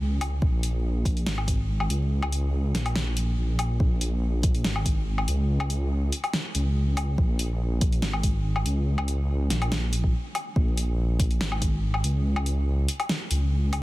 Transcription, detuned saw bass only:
Already playing: C#2
0.42 A#1
1.26 G#1
1.90 C#2
2.74 A#1
3.37 A#1
3.80 A#1
4.64 G#1
5.28 C#2
6.55 C#2
7.18 A#1
8.03 G#1
8.66 C#2
9.51 A#1
10.56 A#1
11.41 G#1
12.04 C#2
13.31 C#2

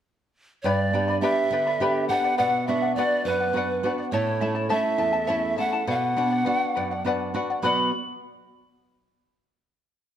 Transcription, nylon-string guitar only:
0.64 G2
0.93 B3 D4 G4
1.21 B3 D4 G4
1.51 D3
1.80 B3 D4 G4
2.09 B3 D4 G4
2.40 B2
2.68 B3 D4 F#4
2.96 B3 D4 F#4
3.25 F#2
3.53 B3 D4 F#4
3.83 B3 D4 F#4
4.12 A2
4.41 A3 C#4 E4
4.70 A3 C#4 E4
4.98 E2
5.29 A3 C#4 E4
5.58 A3 C#4 E4
5.87 B2
6.17 B3 D4 F#4
6.46 B3 D4 F#4
6.77 F#2
7.05 B3 D4 F#4
7.34 B3 D4 F#4
7.62 B2 F#3 B3 F#4 D5 F#5

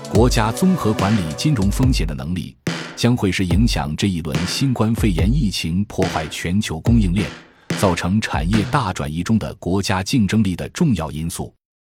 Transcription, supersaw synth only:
Already playing: C#3 A3 B4 E5
0.15 B2 B3 C#5 D5

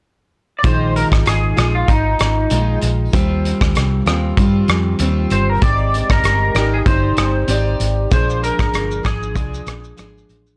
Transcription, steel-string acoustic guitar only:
0.63 A#2 D#3 G#3 D#4 F4
1.57 G#3 D#4 F4
1.88 D#3 G#3 D#4 F4
2.50 D#3 G#3 D#4 F4
3.12 D#3 G3 C4 F4
4.06 G3 C4 F4
4.37 D#3 G3 C4 F4
5.00 D#3 G3 C4 F4
5.62 G#3 C4 D#4 G4 D5
6.55 D#4 G4 D5
6.86 C4 D#4 G4 D5
7.48 C4 D#4 G4 D5
8.11 A#2 F3 G#3 D4 G#4
9.03 G#3 D4 G#4
9.34 F3 G#3 D4 G#4
9.97 F3 G#3 D4 G#4

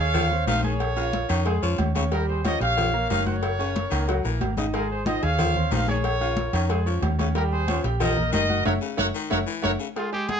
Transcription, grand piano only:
Already playing: G#4
0.00 G#5 G#6
0.31 C4 C5 C6
0.64 G#4 G#5 G#6
0.97 F4 F5 F6
1.29 C#4 C#5 C#6
1.46 G#3 G#4 G#5
1.62 C#4 C#5 C#6
1.96 C#4 C#5 C#6
2.12 G3 G4 G5
2.45 C#4 C#5 C#6
2.60 G4 G5 G6
2.93 A#3 A#4 A#5
3.26 F#4 F#5 F#6
3.59 C#4 C#5 C#6
3.92 A#3 A#4 A#5
4.09 F#3 F#4 F#5
4.25 A#3 A#4 A#5
4.58 D#4 D#5 D#6
4.74 G#3 G#4 G#5
5.07 D#4 D#5 D#6
5.22 G#4 G#5 G#6
5.56 C4 C5 C6
5.88 G#4 G#5 G#6
6.21 F4 F5 F6
6.54 C#4 C#5 C#6
6.69 G#3 G#4 G#5
6.86 C#4 C#5 C#6
7.19 C#4 C#5 C#6
7.35 G3 G4 G5
7.69 C#4 C#5 C#6
7.84 G4 G5 G6
8.17 A#3 A#4 A#5
8.49 F#4 F#5 F#6
8.66 C#5 E5 F#5
8.97 C#5 E5 F#5
9.30 C#5 E5 F#5
9.62 C#5 E5 F#5
9.96 G#3 G#4 G#5
10.12 G#3 G#4 G#5

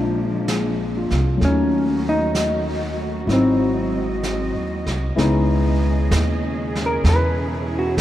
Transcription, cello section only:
Already playing: F3 G#3 A#3 D4
1.41 D#3 F#3 A3 C#4 F#4
3.27 F#3 G#3 C4 D#5
5.17 B2 C#3 C#4 G#4 D#5
7.03 E4

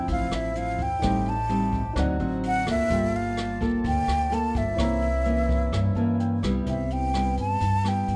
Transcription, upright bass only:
0.08 A1
0.32 A1
0.79 E2
1.02 A1
1.96 D2
2.20 A1
2.67 D2
2.90 G1
3.85 D2
4.08 D2
4.55 G1
4.78 C2
5.73 G2
5.95 G2
6.43 C2
6.67 C2
7.37 G2
7.61 G2
8.08 G2

